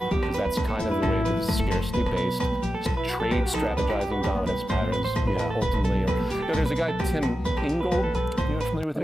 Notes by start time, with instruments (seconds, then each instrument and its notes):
Already playing: muted trumpet F#4
0.00 clean electric guitar B4, maracas
0.11 nylon-string guitar E2 D4, upright bass E2, muted trumpet G4, clean electric guitar G4, kick, maracas
0.23 cross-stick, low agogo
0.34 nylon-string guitar D4, clean electric guitar B4, closed hi-hat, maracas
0.45 upright bass E2, clean electric guitar B4
0.57 nylon-string guitar G3, kick, cross-stick, low agogo, maracas
0.68 clean electric guitar A4, high conga
0.79 upright bass E2, nylon-string guitar D4, muted trumpet E4, closed hi-hat, low conga, maracas
0.91 clean electric guitar B4, high conga, maracas
1.02 upright bass A1, nylon-string guitar A2 C4, clean electric guitar A4, kick, cross-stick, low agogo, maracas
1.25 clean electric guitar B4, muted nylon-string guitar stroke, closed hi-hat, low conga, maracas
1.37 upright bass F#1, maracas
1.48 nylon-string guitar A3, kick, cross-stick, low conga, low agogo, maracas
1.59 upright bass F#1, clean electric guitar A4, high conga
1.70 nylon-string guitar C5, cross-stick, closed hi-hat, low conga, low agogo, maracas
1.83 maracas
1.93 upright bass E1, nylon-string guitar E2 B4, clean electric guitar B4, kick, maracas
2.06 upright bass B1, cross-stick, low agogo
2.16 clean electric guitar B4, closed hi-hat, maracas
2.40 nylon-string guitar G4, clean electric guitar B4, kick, cross-stick, low agogo, maracas
2.52 high conga
2.62 upright bass A#1, nylon-string guitar G3, clean electric guitar G4, closed hi-hat, low conga, maracas
2.74 clean electric guitar A4
2.85 upright bass B1, nylon-string guitar B4, muted nylon-string guitar stroke, kick, cross-stick, low agogo, maracas
2.96 muted trumpet E4, clean electric guitar B4
3.08 muted trumpet F#4, closed hi-hat, maracas
3.20 clean electric guitar A4, muted trumpet A4, low conga
3.31 nylon-string guitar F#4, clean electric guitar G4, muted trumpet B4, kick, cross-stick, low agogo, maracas
3.44 muted trumpet F#4
3.54 nylon-string guitar D#3, muted trumpet D#4, clean electric guitar A4, cross-stick, closed hi-hat, low conga, low agogo, maracas
3.66 muted trumpet B3
3.77 upright bass E2, nylon-string guitar E2 B4, muted trumpet D4, clean electric guitar B4, kick, maracas
3.88 upright bass B1, muted trumpet E4, clean electric guitar G4, cross-stick, low agogo
4.00 muted trumpet G4, closed hi-hat, maracas
4.11 muted trumpet F#4, clean electric guitar B4
4.21 nylon-string guitar D4, muted trumpet G4, kick, cross-stick, low agogo, maracas
4.34 muted trumpet B3, high conga
4.46 upright bass B1, nylon-string guitar G3, clean electric guitar B4, closed hi-hat, low conga, maracas
4.69 upright bass A1, nylon-string guitar A2 C5, clean electric guitar C5, kick, cross-stick, low agogo, maracas
4.82 high conga
4.92 clean electric guitar B4, closed hi-hat, maracas
5.04 clean electric guitar C5, low conga
5.15 nylon-string guitar E4, kick, cross-stick, low agogo, maracas
5.27 clean electric guitar B4, high conga
5.38 nylon-string guitar A3, cross-stick, closed hi-hat, low conga, low agogo, maracas
5.50 clean electric guitar A4
5.61 upright bass E1, clean electric guitar B4, nylon-string guitar B4, muted nylon-string guitar stroke, kick, maracas
5.73 upright bass B1, cross-stick, low agogo
5.84 clean electric guitar A4, closed hi-hat, maracas
6.07 nylon-string guitar G4, muted trumpet A4, clean electric guitar B4, kick, cross-stick, low agogo, maracas
6.20 high conga
6.30 upright bass E1, nylon-string guitar G3, muted trumpet G4, clean electric guitar G4, closed hi-hat, maracas
6.42 clean electric guitar A4
6.53 upright bass B1, nylon-string guitar B2 B4, kick, cross-stick, low agogo, maracas
6.65 clean electric guitar B4, high conga
6.75 closed hi-hat, maracas
6.88 clean electric guitar A4, low conga
6.99 nylon-string guitar F#4, clean electric guitar G4, kick, cross-stick, low agogo, maracas
7.11 high conga
7.22 nylon-string guitar D#3, cross-stick, closed hi-hat, low conga, low agogo, maracas
7.44 nylon-string guitar E2 B4, upright bass E2, clean electric guitar B4, kick, maracas
7.57 upright bass B1, clean electric guitar G4, cross-stick, low agogo
7.69 closed hi-hat, maracas
7.80 clean electric guitar B4
7.92 nylon-string guitar G4, muted trumpet B4, kick, cross-stick, low agogo, maracas
8.03 clean electric guitar A4, high conga
8.13 upright bass B1, nylon-string guitar G3, muted trumpet A4, clean electric guitar B4, closed hi-hat, low conga, maracas
8.37 upright bass A1, nylon-string guitar A2 C5, clean electric guitar C5, kick, cross-stick, high conga, low agogo, maracas
8.50 high conga
8.61 clean electric guitar B4, closed hi-hat, maracas
8.72 low conga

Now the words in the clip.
Because that's kind of the way the scarcity based trade strategizing dominance patterns Yeah. ultimately. Or, you know, there's a guy, Tim Ingold. Are you familiar with him?